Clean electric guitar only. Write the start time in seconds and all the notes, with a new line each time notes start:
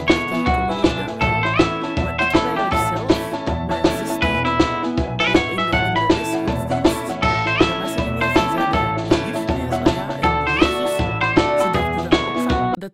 0.08 C#5
0.46 F#4
0.69 E4
0.82 D4
1.21 A4
1.43 C5
1.58 E5
2.19 C5
2.34 A4
2.56 G4
2.72 A4
4.22 B4
4.45 E4
5.20 B4
5.35 C#5
5.58 E5
5.73 F#5
5.96 B5
6.10 A5
7.22 A4
7.47 C5
7.60 E5
8.21 C5
8.36 A4
8.58 G4
8.73 A4
10.23 A4
10.47 C5
10.61 E5
11.21 C5
11.37 A4
11.61 A4
11.75 G#4
12.12 C#5
12.50 F#4